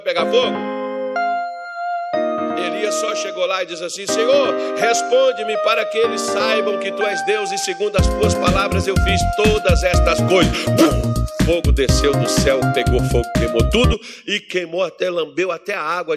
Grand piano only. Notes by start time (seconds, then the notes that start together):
0.18 G#3 C4 F4
0.43 G#3 C4 F4
0.55 G#3 C4 G#4
2.13 A#3 D#4 F4
2.38 A#3 D#4 F4
2.50 A#3 D#4 F4
4.08 C4 D#4 G4
4.33 C4 D#4 G4
4.45 C4 D#4 G4
6.04 A#3 D4 G4
6.28 A#3 D4 G4
6.40 A#3 D4 G4
7.99 G#3 C4 F4
8.23 G#3 C4 F4
8.35 G#3 C4 F4
9.94 A#3 D#4 F4
10.18 A#3 D#4 G#4
10.30 A#3 D#4 F4
11.89 C4 D#4 G4
12.13 C4 D#4 F4
12.25 C4 D#4 G4
13.84 A#3 D#4 G4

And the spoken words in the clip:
pegar fogo. Elias só chegou lá e disse assim: Senhor, responde-me para que eles saibam que tu és Deus e segundo as tuas palavras eu fiz todas estas coisas. Bum! Fogo desceu do céu, pegou fogo, queimou tudo e queimou até, lambeu até a água,